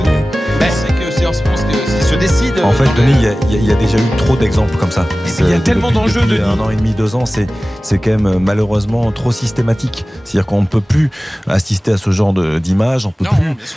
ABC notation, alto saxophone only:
X:1
M:4/4
L:1/8
Q:1/4=107
K:Bbdor
V:1 name="Alto saxophone"
e d2 c2 d c d | B A2 z4 z | G B2 A B B2 G | E2 z6 |
A B2 A B2 A2 | A6 z2 |]